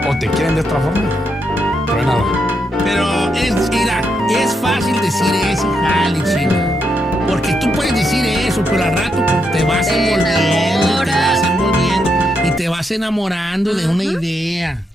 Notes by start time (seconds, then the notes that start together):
Already playing: D2 D3 F#5
0.02 high bongo, high conga, high timbale, claves
0.18 high bongo, high conga
0.25 A#3 C4 F#4 A4
0.33 high bongo, high conga, high timbale
0.48 A1, high bongo, high conga, high timbale, claves
0.64 A#3 C4 F#4 A4, high bongo, high conga
0.80 high conga
0.95 G1, high bongo, low bongo, high conga, high timbale, low timbale, claves
1.03 A#3 C4 F#4 A4
1.11 high bongo, high timbale
1.26 D3 G5, high bongo, high conga, high timbale
1.41 G3 A#5, high bongo, high conga, high timbale
1.49 A#3 D4 F4 A4
1.57 G3 A#5, high bongo, high conga, high timbale, claves
1.72 D2 A3 C6, high bongo, high conga
1.87 A#3 D4 F4 A4 D6, high bongo, high conga, high timbale, claves
2.02 G3 A#5, high conga, high timbale
2.18 B1 G3 C6, high bongo, low bongo, high conga
2.26 A#3 D4 F4 A4
2.33 F3 B5, high bongo, high conga, high timbale
2.48 high bongo, high conga, high timbale, claves
2.64 high bongo, high conga
2.72 B3 D4 F4 A4
2.80 high bongo, high conga, high timbale
2.95 E2, high bongo, high conga, high timbale, claves
3.11 B3 D4 F4 G#4, high bongo, high conga
3.26 high conga, low timbale
3.42 A1, high bongo, low bongo, high conga, low timbale, claves
3.50 B3 D4 F4 B4
3.57 high conga, low timbale
3.72 G3 A#5, high bongo, high conga, high timbale
3.88 F3 A5, high bongo, high conga, high timbale
3.96 A3 C4 E4 G4
4.03 A3 C6, high bongo, high conga, high timbale, claves
4.19 A2 G3 A#5, high bongo, high conga
4.34 A3 C4 E4 G4, high bongo, high conga, high timbale, claves
4.50 high conga, high timbale
4.65 G2 E3 A5, high bongo, low bongo, high conga, low timbale
4.73 A3 C4 E4 G4
4.81 G3 A#5, high bongo, high conga, high timbale
4.96 high bongo, high conga, high timbale, claves
5.11 G3 A#5, high bongo, high conga
5.20 A#3 D4 F4 A4
5.27 high bongo, high conga, high timbale
5.42 C2 E3 G5, high bongo, high conga, high timbale, claves
5.58 G3 A#3 D4 E4 G4 C6, high bongo, high conga
5.74 G3 A#5, high conga
5.89 F2, high bongo, low bongo, high conga, high timbale, low timbale, claves
5.97 A#3 D4 E4 G4
6.04 high bongo, high conga, high timbale
6.19 A2 D5, high bongo, high conga, high timbale
6.35 D3 F5, high bongo, high conga, high timbale
6.43 A3 C4 D4 G4
6.50 D3 F5, high bongo, high conga, high timbale, claves
6.66 C2, high bongo, high conga
6.81 F3 A3 C4 D4 G4 A5, high bongo, high conga, high timbale, claves
6.97 high conga, high timbale
7.12 A1, high bongo, low bongo, high conga, low timbale
7.20 A3 C4 D4 G4
7.28 high bongo, high conga, high timbale
7.43 D#3 G5, high bongo, high conga, high timbale, claves
7.53 high bongo
7.59 high conga
7.64 A3 C4 D#4 G4, high bongo
7.74 high conga, high timbale
7.84 low bongo
7.89 D2 D3 F#5, high conga, high timbale, claves
7.94 low bongo
8.04 A3 C4 E4 F#4, low bongo, high conga
8.20 high conga
8.25 low bongo
8.35 G1, high conga, high timbale, low timbale, claves
8.42 A3 C4 E4 F#4
8.51 high conga, high timbale
8.57 low bongo
8.65 D3 A#3 C4 F4 A4 F5, high bongo, high conga, high timbale, maracas
8.81 high bongo, high conga, high timbale, maracas
8.97 high bongo, high conga, high timbale, claves, maracas
9.05 E3 G#5
9.11 G2 F3 A#3 C4 F4 A4 A5, high bongo, high conga, maracas
9.28 high bongo, high conga, low conga, high timbale, claves, maracas
9.43 E3 G5, high conga, high timbale, maracas
9.50 A#3 C4 F4 A4
9.58 C2 D3 F5, high bongo, low bongo, high conga, maracas
9.74 high bongo, high conga, high timbale, maracas
9.89 C3 A#3 D4 E4 G4 E5, high bongo, high conga, high timbale, claves, maracas
10.05 high bongo, high conga, maracas
10.20 high bongo, high conga, high timbale, maracas
10.35 G2 A#3 D4 E4 A#4, high bongo, high conga, high timbale, claves, maracas
10.51 high bongo, high conga, maracas
10.67 high conga, maracas
10.74 A#3 D4 E4 G4
10.82 F2, high bongo, low bongo, high conga, high timbale, low timbale, claves, maracas
10.97 high bongo, high conga, high timbale, maracas
11.11 F3 A3 C4 E4 G4 A5, high bongo, high conga, high timbale, maracas
11.28 high bongo, high conga, high timbale, maracas
11.43 high bongo, high conga, high timbale, claves, maracas
11.57 C2 A3 C4 E4 A4 C6, high bongo, high conga, maracas
11.73 high bongo, high conga, low conga, high timbale, claves, maracas
11.88 G3 A#5, high conga, high timbale, maracas
11.97 A3 C4 E4 A4
12.04 C2 F3 A5, high bongo, low bongo, high conga, maracas
12.20 high bongo, high conga, high timbale, maracas
12.35 D3 A#3 C4 D4 G4 F5, high bongo, high conga, high timbale, claves, maracas
12.51 high bongo, high conga, maracas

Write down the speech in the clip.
O te quieren de otra forma, ya. Truénala. Pero es, mira, es fácil decir eso y jale, chino. Porque tú puedes decir eso, pero al rato te vas Te envolviendo, te vas envolviendo y te vas enamorando de una idea.